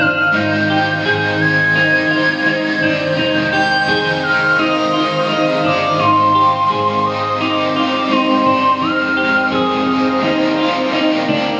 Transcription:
Already playing: D#3 C5 F5
0.00 G1 D4 F6
0.32 G#1 G#2 D#3 G3 C4 D#4 C5
0.36 G6
0.68 C4 D#4 G4 D#6
0.73 G3
0.92 G6
1.03 G#1 G#2 D#3 C4 D#4 G#4
1.38 C4 D#4 G#6
1.74 D#3 G3 C4 D#4 G#6
1.79 D#4
2.10 C4 D#4 F4
2.15 G3
2.45 G#2 D#3 G3 C4 D#4
2.80 G1 C4 D4 D#4 G6
2.85 G3
3.17 F1 F2 C3 D#3 G#3 D#4 C5 F5 C6
3.40 D#6
3.51 G#3 D#4 G4 G6
3.56 D#3
3.62 F6
3.87 F1 F2 C3 D#3 G#3 D#4 G#4
4.23 G#3 D#4 F6
4.28 D#3
4.57 C3 D#3 G#3 D#4 D#6
4.62 D#4
4.93 G#3 D#4 F4
4.99 D#3
5.29 F2 C3 D#3 G#3 D#4 D#6
5.33 D#4
5.64 G1 G#3 D4 D#4 D6
5.70 D#3
5.99 G#1 G#2 D#3 G3 C4 D#4 G5 C6
6.34 C4 D#4 G4
6.39 G3
6.70 G#1 G#2 D#3 C4 D#4 G#4
7.04 C4 D#4 D#6
7.39 D#3 G3 C4 D#4 D6
7.44 D#4
7.73 C4 D#4 F4 D6
7.78 G3
8.09 G#2 D#3 G3 C4 D#4 C6
8.45 G1 C4 D4 D#4
8.50 G3
8.81 F2 C3 D#3 G#3 D#4 F5 F6
9.16 G#3 D#4 G4
9.20 D#3
9.50 F2 C3 D#3 G#3 D#4 G#4
9.54 A#5 D#6
9.85 G#3 D#4
9.90 D#3
10.21 D#2 D#3 G3 A#3 D#4 A#4 D5 G5
10.26 D4
10.56 A#3 D4 F4
10.61 G3
10.92 D#3 G3 A#3 D#4 G5
10.96 D4
11.16 A#5
11.27 D2 A#3 D4
11.32 G3
11.41 C6

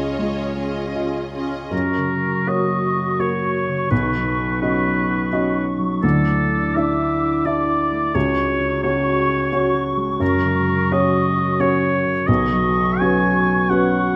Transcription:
Already playing: C#2 C#3 G#3 C#4 F4 G#4 C#5 D#5
0.19 G#3 D#5
0.58 C#4 F4 G#4 D#5
0.95 F4 D#5 F5
1.34 C#4 F4 G#4 D#5
1.71 F#2 F#4 A#4 C#6
1.97 C#3
2.23 A#3
2.47 A#3 F#4 C#5 D#5
2.72 C#5
2.96 F#4
3.19 A#3 F#4 C#5
3.44 F#4
3.68 C#3
3.90 B1 B2 D#4 B4
4.15 F#3
4.38 C#4
4.62 C#4 F#4 B4 D#5
4.85 D#5
5.09 F#4
5.32 C#4 F#4 D#5
5.55 F#4
5.78 F#3
6.02 D2 D3 E4 A4 D6
6.26 A3
6.51 D4
6.75 D4 E4 E5
6.99 E5
7.22 E4
7.45 D4 E4 D5 E5
7.68 E4
7.92 A3
8.14 C#2 C#3 F#4 C#5 C#6
8.37 G#3
8.60 C#4
8.83 C#4 F#4 C#5
9.06 C#5
9.29 F#4
9.52 C#4 F#4 C#5
9.74 F#4
9.97 G#3
10.20 F#2 A#4
10.43 C#3
10.68 C#4
10.92 C#4 F#4 C#5 D#5
11.15 C#5
11.38 F#4
11.60 C#4 F#4 C#5
11.83 F#4
12.05 C#3
12.27 B1 B2 F#4 D#5 C#6
12.52 F#3
12.76 C#4
12.99 C#4 F#4 B4 G#5
13.24 B4
13.47 F#4
13.70 C#4 F#4 B4 F#5
13.93 F#4

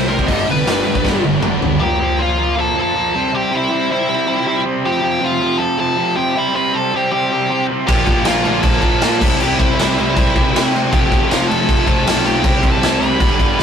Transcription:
Already playing: C2 E4
0.08 C3 G3 C4 A#4
0.19 kick
0.27 G1 G2 D3 G3 D#5, kick, open hi-hat
0.31 B3 D4
0.46 F1 G2 D3
0.51 B4
0.65 G1 G2 D3 G3, snare, open hi-hat
0.86 G2 D3
0.95 kick
1.04 G1 G2 D3 G3, kick, snare
1.24 G1 G2 D3, high tom
1.42 G1 G2 D3, mid tom
1.61 G1 G2 D3, floor tom
1.80 A#2 F3 A#3 G4 G5
1.99 A#2 F3 A#3
2.19 A#2 F3 A#3 F4 F5
2.38 A#2 F3 A#3
2.57 A#2 F3 A#3 A4 A5
2.75 A#2 F3 A#3 A4
2.82 A5
2.95 A#2 F3 A#3
3.15 C3 G3 C4
3.33 C3 G3 C4 G4 G5
3.52 C3 G3 C4 E4
3.57 E5
3.71 C3 G3 C4
3.90 C3 G3 C4 E4 E5
4.09 C3 G3 C4
4.27 C3 G3 C4
4.47 C3 G3 C4
4.64 C3 G3 C4
4.84 F2 C3 F3 G4 G5
5.02 F2 C3 F3
5.20 F2 C3 F3
5.24 F4 F5
5.40 F2 C3 F3
5.58 F2 C3 F3 A4 A5
5.78 F2 C3 F3 A4 A5
5.97 F2 C3 F3
6.16 F2 C3 F3 G4 G5
6.35 C3 G3 C4 E4 E5
6.55 C3 G3 C4 B4 B5
6.73 C3 G3 C4 A4 A5
6.93 C3 G3 C4 G4 G5
7.12 C3 G3 C4 G4 G5
7.31 C3 G3 C4
7.49 C3 G3 C4
7.69 C3 G3 C4
7.87 A#1 A#2 D3 F3 A#3 G4 G5, kick, crash
7.91 F4
8.05 A#1 A#2 F3 A#3 G4 G5, kick, crash
8.24 A#1 A#2 F3 A#3 F4 F5, snare, crash
8.44 A#1 A#2 F3 A#3, crash
8.62 A#1 A#2 F3 A#3 A4 A5, kick, crash
8.81 A#1 A#2 F3 A#3 F4 A4 A5, kick, crash
8.86 D3
9.01 A#2 D3 F3 A#3 F4, snare, crash
9.21 C2 C3 G3 C4 E4, kick, crash
9.40 C2 C3 G3 C4 G4 G5, crash
9.57 C2 C3 G3 E4 E5, kick, crash
9.62 C4
9.75 E4 E5
9.79 C2 C3 G3 C4, snare, crash
9.94 E4 E5
9.98 C2 C3 G3 C4, crash
10.17 C2 C3 G3 C4 E4, kick, crash
10.34 C2 C3 G3 C4 E4, kick, crash
10.55 C3 G3 C4, snare, crash
10.73 C3 G3 C4, crash
10.92 F1 F2 C3 F3 A3 C4 F4 G4 G5, kick, crash
11.11 F1 F2 C3 F3, kick, crash
11.29 F1 F2 C3 F3 F4 F5, snare, crash
11.47 F1 F2 C3 F3 A4 A5
11.51 crash
11.67 F1 F2 C3 F3, kick, crash
11.85 F1 F2 C3 F3 A3 C4 F4, kick, crash
11.96 A4 A5
12.05 B1 F2 C3 F3 A3 C4 F4, snare, crash
12.25 F2 C3 F3 G4 G5, crash
12.44 C2 C3 G3 C4 E4, kick, crash
12.62 C2 C3 G3 C4, kick, crash
12.72 A4 A5
12.81 C2 C3 G3 C4, snare, crash
12.99 C2 C3 G3 C4 B4 B5
13.03 crash
13.18 G1 G2 D3 G3 B3, kick, crash
13.23 D4
13.39 G1 G2 D3 G3, kick, crash
13.58 A1 G2 D3 G3, snare

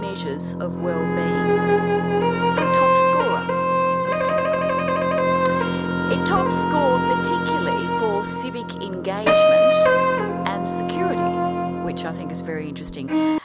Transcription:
Already playing: F1 A#4
0.81 G#4
2.22 A#4
2.58 D#5
2.62 C5
3.20 A#4
3.48 C5
4.05 F1 C5
4.12 D#5
4.21 C5
4.29 D#5
4.38 C5
4.45 D#5
4.53 C5
4.61 D#5
4.69 C5
4.79 D#5
4.88 C5
4.96 D#5
5.01 C5
5.11 D#5
5.18 C5
5.60 A#4
6.38 C5
6.46 A#4
8.58 F1
9.26 D#5
9.85 C5
10.19 G#4
10.29 F4
13.09 D#4

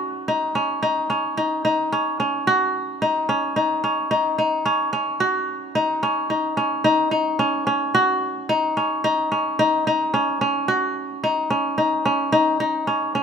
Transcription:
Already playing: C#4 D#4 F#4
0.28 D#4
0.55 C#4
0.82 D#4
1.10 C#4
1.37 D#4
1.65 D#4
1.92 C#4
2.20 C#4
2.47 F#4
3.02 D#4
3.29 C#4
3.56 D#4
3.84 C#4
4.11 D#4
4.38 D#4
4.65 C#4
4.93 C#4
5.20 F#4
5.75 D#4
6.03 C#4
6.30 D#4
6.57 C#4
6.84 D#4
7.11 D#4
7.39 C#4
7.67 C#4
7.95 F#4
8.49 D#4
8.77 C#4
9.04 D#4
9.32 C#4
9.59 D#4
9.87 D#4
10.14 C#4
10.41 C#4
10.68 F#4
11.24 D#4
11.50 C#4
11.78 D#4
12.05 C#4
12.32 D#4
12.60 D#4
12.87 C#4
13.15 C#4

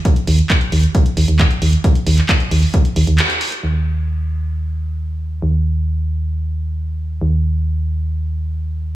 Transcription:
0.05 kick, closed hi-hat
0.16 closed hi-hat
0.27 D#2, open hi-hat
0.39 closed hi-hat
0.50 kick, clap, closed hi-hat
0.61 closed hi-hat
0.72 D#2, open hi-hat
0.83 closed hi-hat
0.95 kick, closed hi-hat
1.06 closed hi-hat
1.17 D#2, open hi-hat
1.28 D#2, closed hi-hat
1.39 kick, clap, closed hi-hat
1.51 closed hi-hat
1.62 D#2, open hi-hat
1.73 closed hi-hat
1.84 kick, closed hi-hat
1.95 closed hi-hat
2.07 D#2, open hi-hat
2.18 clap, closed hi-hat
2.29 kick, clap, closed hi-hat
2.40 closed hi-hat
2.51 D#2, open hi-hat
2.63 open hi-hat
2.74 kick, closed hi-hat
2.85 closed hi-hat
2.96 D#2, open hi-hat
3.07 D#2, closed hi-hat
3.19 clap, closed hi-hat
3.30 closed hi-hat
3.41 open hi-hat
3.52 closed hi-hat
3.63 D#2, crash
5.42 D#2
7.21 D#2

